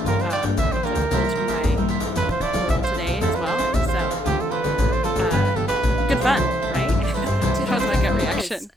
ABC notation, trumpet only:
X:1
M:4/4
L:1/16
Q:1/4=114
K:C
V:1 name="Trumpet"
_B c d2 e c B8 z2 | B c d2 e c2 z A B c2 e c2 z | G A B3 c A2 B2 A B4 c- | c3 e2 d B c3 B c4 z |]